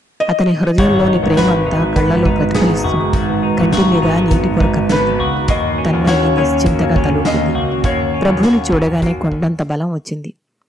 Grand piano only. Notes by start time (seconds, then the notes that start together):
0.79 G#1
1.23 G#1
1.38 G#1
1.67 G#1
1.96 G#1
2.25 G#1
2.55 G#1
2.84 F#1
3.13 G#1
3.58 G#1
3.73 G#1
4.02 G#1
4.31 G#1
4.60 G#1
4.89 G#1
5.19 C#2
5.48 D#2
5.93 D#2
6.07 D#2
6.37 D#2
6.66 D#2
6.96 D#2
7.25 D#2
7.55 C#2
7.84 D#2
8.28 D#2
8.43 D#2
8.72 D#2
9.02 D#2
9.32 D#2
9.61 D#2
9.91 C#2